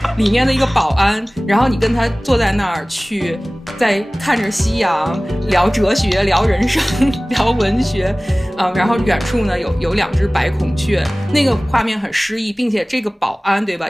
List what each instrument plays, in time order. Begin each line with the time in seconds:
0.00 fingered electric bass A1
0.21 clean electric guitar D4 G4 B4, closed hi-hat
0.44 closed hi-hat, high conga
0.67 muted clean electric guitar stroke, closed hi-hat, high conga
0.90 fingered electric bass A1, kick, closed hi-hat, high conga
1.14 closed hi-hat
1.36 fm electric piano G3 B3 D4 A4, closed hi-hat, high conga
1.59 fingered electric bass A1, fm electric piano G3 B3 D4 A4, muted clean electric guitar stroke, closed hi-hat, high conga
1.82 muted clean electric guitar stroke, clap, closed hi-hat, high conga
2.06 clean electric guitar D4 G4 B4, closed hi-hat
2.29 fingered electric bass A1, kick, closed hi-hat, high conga
2.53 closed hi-hat, high conga
2.75 closed hi-hat, high conga
2.99 clap, closed hi-hat
3.21 fm electric piano G3 B3 D4 C#5, clean electric guitar D4 G4 B4, closed hi-hat, high conga
3.45 closed hi-hat, high conga
3.67 clean electric guitar D5, clap, closed hi-hat, high conga
3.90 clean electric guitar D4 G4 A4 E5, closed hi-hat
4.14 clean electric guitar G5, closed hi-hat, high conga
4.36 muted clean electric guitar stroke, clap, closed hi-hat, high conga
4.59 fingered electric bass G1, string section D3 G3 A3 B3, clean electric guitar F#4 G4 A4 B4, soft synth lead C#5, kick, closed hi-hat, crash, high conga
4.83 closed hi-hat
5.05 fm electric piano G3 B3 F#4 A4, soft synth lead D5, closed hi-hat, high conga
5.28 fingered electric bass G1, fm electric piano G3 B3 F#4 A4, clean electric guitar F#4 G4 A4 B4, closed hi-hat, high conga
5.52 clap, closed hi-hat, high conga
5.75 muted clean electric guitar stroke, closed hi-hat
5.98 fingered electric bass G1, soft synth lead G5, kick, high conga
6.22 closed hi-hat, high conga
6.43 clean electric guitar F#4 G4 A4 B4, kick, closed hi-hat, high conga
6.68 closed hi-hat
6.89 fm electric piano G3 B3 F#4 D5, soft synth lead F#5, closed hi-hat, high conga
7.14 muted fingered electric bass stroke, closed hi-hat, high conga
7.37 fingered electric bass G1, clap, closed hi-hat, high conga
7.59 clean electric guitar F#4 G4 A4 B4, closed hi-hat
7.83 soft synth lead D5, closed hi-hat, high conga
8.06 closed hi-hat, high conga
8.28 fingered electric bass G1, clean electric guitar F#4 G4 A4 B4, soft synth lead C#5, kick, closed hi-hat, high conga
8.52 closed hi-hat
8.74 fm electric piano G3 B3 F#4 A4, soft synth lead B4, closed hi-hat, high conga
8.97 fingered electric bass G1, fm electric piano G3 B3 F#4 A4, clean electric guitar F#4 G4 A4 C#5, closed hi-hat, high conga
9.22 clap, closed hi-hat, high conga
9.44 muted clean electric guitar stroke, closed hi-hat
9.67 fingered electric bass G1, kick, high conga
9.91 closed hi-hat, high conga
10.13 fingered electric bass D2, clean electric guitar F#4 G4 A4 B4, kick, closed hi-hat, high conga
10.37 clap, closed hi-hat
10.59 fm electric piano G3 B3 F#4 D5, closed hi-hat, high conga
10.83 closed hi-hat, high conga
11.06 fingered electric bass G2, clean electric guitar G5, clap, closed hi-hat, high conga
11.28 clean electric guitar F#4 G4 A4 B4, closed hi-hat
11.52 fingered electric bass D2, clean electric guitar D5, kick, closed hi-hat, high conga
11.75 fingered electric bass B1, closed hi-hat, high conga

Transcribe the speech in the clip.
里面的一个保安，然后你跟他坐在那儿去。在看着夕阳，聊哲学，聊人生，聊文学，嗯，然后远处呢有有两只白孔雀，那个画面很诗意，并且这个保安对吧？